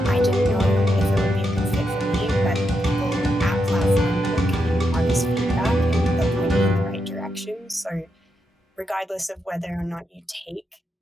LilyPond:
<<
  \new Staff \with { instrumentName = "Cavaquinho" } { \time 4/4 \key g \major \tempo 4 = 107 <d' g' b' fis''>16 <g' b' fis''>16 r16 <g' b' fis''>16 <d' g' b' fis''>16 <g' b' fis''>8 <g' b' fis''>16 <d' g' b' fis''>16 <g' b' fis''>16 r16 <g' b' fis''>8 <g' b' fis''>16 <d' g' b' fis''>16 <g' b' fis''>16 | <d' g' b' fis''>16 <g' b' fis''>16 r16 <g' b' fis''>8 <g' b' fis''>16 <d' g' b' fis''>16 <g' b' fis''>16 <d' g' b' fis''>16 <g' b' fis''>16 r16 <g' b' fis''>16 <d' g' b' fis''>16 <g' b' fis''>16 <d' g' b' fis''>8 | <e' g' b' d''>16 <g' b' d''>16 r16 <g' b' d''>8 <g' b' d''>16 <e' g' b' d''>16 <g' b' d''>16 <e' g' b' d''>16 <g' b' d''>16 r16 <g' b' d''>16 <e' g' b' d''>16 <g' b' d''>16 <d' g' b' fis''>8 | r1 | }
  \new Staff \with { instrumentName = "Nylon-string guitar" } { \time 4/4 \key g \major << { <fis b d'>8 r16 <fis b d'>8. <fis b d'>16 r16 <fis b d'>8 r16 <fis b d'>8. <fis b d'>8 | <fis b d'>8. r16 <fis b d'>8 <fis b d'>8. r16 <fis b d'>8. <fis b d'>8. | <b d' g'>4 <b d' g'>16 r16 <b d' g'>16 r16 <b d' g'>8 <b d' g'>8 r16 <b d' g'>16 <g b d' fis'>8 | r1 | } \\ { g,4 d4 g,4 d4 | g,4 d4 g,4 d4 | e4 b,4 e4 b,8 r8 | r1 | } >> }
  \new Staff \with { instrumentName = "Trombone" } { \time 4/4 \key g \major b8. a8. g4. r4 | r1 | r1 | r1 | }
  \new Staff \with { instrumentName = "Nylon-string guitar" } { \clef bass \time 4/4 \key g \major g,16 g,8. g,8. g,16 g4 d4 | g,4 d8 r16 d16 g,8. g,16 d8. fis,16 | e,4 b,8 r16 b,16 e,8. e,16 b,8 g,8 | r1 | }
  \new DrumStaff \with { instrumentName = "Drums" } \drummode { \time 4/4 <bd cymr ss>8 <cymr ss>16 <bd cymr>16 <bd cymr ss>8 <cymr ss>16 <bd cymr>16 <bd cymr ss>8 <cymr ss>16 <bd cymr>16 <bd cymr ss>8 cymr16 <bd cymr ss>16 | <bd cymr ss>8 <cymr ss>16 <bd cymr>16 <bd cymr ss>8 <cymr ss>16 <bd cymr>16 <bd cymr ss>8 <cymr ss>16 <bd cymr>16 <bd cymr ss>8 cymr16 <bd cymr ss>16 | <bd cymr ss>8 <cymr ss>16 <bd cymr>16 <bd cymr ss>8 <cymr ss>16 <bd cymr>16 <bd cymr ss>8 <cymr ss>16 <bd cymr>16 <bd cymr ss>8 <cymc bd>8 | r4 r4 r4 r4 | }
>>